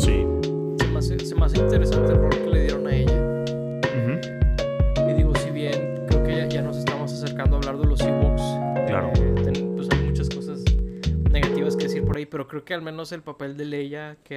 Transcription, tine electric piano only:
0, 0, Header, 1, 2, 480
1, 0, Start_track
1, 0, Key_signature, -5, "major"
1, 0, Tempo, 759494
1, 20, Time_signature, 4, 2, 24, 8
1, 7672, End_track
2, 0, Start_track
2, 0, Title_t, "Tine electric piano"
2, 0, Program_c, 0, 4
2, 0, Control_c, 0, 64, 127
2, 7, Note_on_c, 0, 51, 74
2, 13, Note_on_c, 0, 61, 73
2, 22, Note_on_c, 0, 65, 65
2, 28, Control_c, 0, 64, 0
2, 29, Note_on_c, 0, 66, 64
2, 37, Note_on_c, 0, 68, 88
2, 131, Control_c, 0, 64, 127
2, 912, Note_off_c, 0, 51, 0
2, 915, Note_off_c, 0, 61, 0
2, 919, Note_off_c, 0, 65, 0
2, 923, Note_off_c, 0, 66, 0
2, 927, Note_off_c, 0, 68, 0
2, 977, Note_on_c, 0, 56, 88
2, 987, Note_on_c, 0, 66, 80
2, 989, Control_c, 0, 64, 0
2, 997, Note_on_c, 0, 70, 88
2, 1008, Note_on_c, 0, 72, 97
2, 1105, Control_c, 0, 64, 127
2, 1203, Note_off_c, 0, 56, 0
2, 1208, Note_off_c, 0, 66, 0
2, 1213, Note_off_c, 0, 70, 0
2, 1214, Note_on_c, 0, 56, 86
2, 1218, Note_off_c, 0, 72, 0
2, 1224, Note_on_c, 0, 66, 69
2, 1234, Note_on_c, 0, 70, 76
2, 1244, Note_on_c, 0, 71, 72
2, 1278, Note_off_c, 0, 71, 0
2, 1286, Note_on_c, 0, 72, 93
2, 1891, Note_off_c, 0, 56, 0
2, 1895, Note_off_c, 0, 66, 0
2, 1900, Note_off_c, 0, 70, 0
2, 1927, Note_off_c, 0, 72, 0
2, 1927, Note_on_c, 0, 49, 75
2, 1937, Note_on_c, 0, 58, 63
2, 1947, Note_on_c, 0, 64, 53
2, 1948, Control_c, 0, 64, 0
2, 1957, Note_on_c, 0, 75, 86
2, 1989, Note_off_c, 0, 64, 0
2, 1989, Note_on_c, 0, 65, 67
2, 2055, Control_c, 0, 64, 127
2, 2832, Note_off_c, 0, 49, 0
2, 2837, Note_off_c, 0, 58, 0
2, 2847, Note_off_c, 0, 75, 0
2, 2863, Note_off_c, 0, 65, 0
2, 3136, Note_on_c, 0, 49, 76
2, 3147, Note_on_c, 0, 58, 54
2, 3156, Note_on_c, 0, 64, 46
2, 3166, Note_on_c, 0, 75, 78
2, 3194, Note_off_c, 0, 64, 0
2, 3198, Note_on_c, 0, 65, 63
2, 3812, Note_off_c, 0, 49, 0
2, 3817, Note_off_c, 0, 58, 0
2, 3827, Note_off_c, 0, 75, 0
2, 3843, Note_off_c, 0, 65, 0
2, 3852, Note_on_c, 0, 49, 77
2, 3861, Note_on_c, 0, 58, 64
2, 3870, Note_on_c, 0, 65, 71
2, 3881, Note_on_c, 0, 75, 78
2, 4754, Note_off_c, 0, 49, 0
2, 4759, Note_off_c, 0, 58, 0
2, 4763, Note_off_c, 0, 65, 0
2, 4769, Note_off_c, 0, 75, 0
2, 5058, Note_on_c, 0, 49, 81
2, 5067, Note_on_c, 0, 58, 75
2, 5071, Note_on_c, 0, 80, 60
2, 5078, Note_on_c, 0, 65, 71
2, 5086, Note_on_c, 0, 75, 100
2, 5289, Note_off_c, 0, 80, 0
2, 5309, Note_on_c, 0, 80, 64
2, 5429, Note_off_c, 0, 80, 0
2, 5446, Note_on_c, 0, 77, 56
2, 5540, Note_off_c, 0, 77, 0
2, 5543, Note_on_c, 0, 73, 71
2, 5733, Note_off_c, 0, 49, 0
2, 5737, Note_off_c, 0, 58, 0
2, 5743, Note_off_c, 0, 65, 0
2, 5747, Note_off_c, 0, 75, 0
2, 5765, Note_off_c, 0, 73, 0
2, 5776, Note_on_c, 0, 54, 82
2, 5785, Note_on_c, 0, 65, 70
2, 5787, Control_c, 0, 64, 0
2, 5796, Note_on_c, 0, 68, 65
2, 5806, Note_on_c, 0, 70, 73
2, 5894, Control_c, 0, 64, 127
2, 6676, Note_off_c, 0, 54, 0
2, 6681, Note_off_c, 0, 65, 0
2, 6686, Note_off_c, 0, 68, 0
2, 6691, Note_off_c, 0, 70, 0
2, 7217, Note_on_c, 0, 54, 68
2, 7227, Note_on_c, 0, 65, 65
2, 7237, Note_on_c, 0, 68, 66
2, 7247, Note_on_c, 0, 69, 60
2, 7279, Note_off_c, 0, 69, 0
2, 7287, Note_on_c, 0, 70, 80
2, 7668, Note_off_c, 0, 54, 0
2, 7672, Note_off_c, 0, 65, 0
2, 7672, Note_off_c, 0, 68, 0
2, 7672, Note_off_c, 0, 70, 0
2, 7672, End_track
0, 0, End_of_file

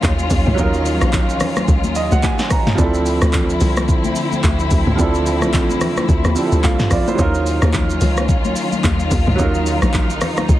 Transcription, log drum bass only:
0, 0, Header, 1, 2, 480
1, 0, Start_track
1, 0, Tempo, 550459
1, 508, Time_signature, 4, 2, 24, 8
1, 9239, End_track
2, 0, Start_track
2, 0, Title_t, "Log drum bass"
2, 0, Program_c, 0, 39
2, 29, Note_on_c, 0, 39, 93
2, 252, Note_off_c, 0, 39, 0
2, 267, Note_on_c, 0, 39, 97
2, 397, Note_off_c, 0, 39, 0
2, 407, Note_on_c, 0, 37, 90
2, 501, Note_off_c, 0, 37, 0
2, 507, Note_on_c, 0, 39, 107
2, 862, Note_off_c, 0, 39, 0
2, 887, Note_on_c, 0, 34, 97
2, 1205, Note_off_c, 0, 34, 0
2, 1467, Note_on_c, 0, 37, 106
2, 1606, Note_on_c, 0, 39, 87
2, 1619, Note_off_c, 0, 37, 0
2, 1831, Note_off_c, 0, 39, 0
2, 1847, Note_on_c, 0, 37, 94
2, 1941, Note_off_c, 0, 37, 0
2, 2428, Note_on_c, 0, 38, 114
2, 2782, Note_off_c, 0, 38, 0
2, 2807, Note_on_c, 0, 38, 103
2, 3126, Note_off_c, 0, 38, 0
2, 3148, Note_on_c, 0, 36, 98
2, 3597, Note_off_c, 0, 36, 0
2, 3869, Note_on_c, 0, 38, 101
2, 4093, Note_off_c, 0, 38, 0
2, 4108, Note_on_c, 0, 38, 101
2, 4238, Note_off_c, 0, 38, 0
2, 4245, Note_on_c, 0, 37, 92
2, 4340, Note_off_c, 0, 37, 0
2, 4348, Note_on_c, 0, 38, 114
2, 4725, Note_on_c, 0, 36, 90
2, 4738, Note_off_c, 0, 38, 0
2, 5044, Note_off_c, 0, 36, 0
2, 5308, Note_on_c, 0, 38, 94
2, 5438, Note_off_c, 0, 38, 0
2, 5447, Note_on_c, 0, 39, 97
2, 5541, Note_off_c, 0, 39, 0
2, 5685, Note_on_c, 0, 38, 92
2, 5780, Note_off_c, 0, 38, 0
2, 5789, Note_on_c, 0, 36, 103
2, 5918, Note_off_c, 0, 36, 0
2, 6027, Note_on_c, 0, 34, 95
2, 6157, Note_off_c, 0, 34, 0
2, 6268, Note_on_c, 0, 39, 121
2, 6622, Note_off_c, 0, 39, 0
2, 6646, Note_on_c, 0, 39, 112
2, 6965, Note_off_c, 0, 39, 0
2, 6986, Note_on_c, 0, 37, 93
2, 7436, Note_off_c, 0, 37, 0
2, 7709, Note_on_c, 0, 39, 98
2, 7933, Note_off_c, 0, 39, 0
2, 7947, Note_on_c, 0, 39, 100
2, 8077, Note_off_c, 0, 39, 0
2, 8084, Note_on_c, 0, 37, 89
2, 8180, Note_off_c, 0, 37, 0
2, 8187, Note_on_c, 0, 39, 112
2, 8542, Note_off_c, 0, 39, 0
2, 8565, Note_on_c, 0, 34, 97
2, 8884, Note_off_c, 0, 34, 0
2, 9147, Note_on_c, 0, 37, 106
2, 9239, Note_off_c, 0, 37, 0
2, 9239, End_track
0, 0, End_of_file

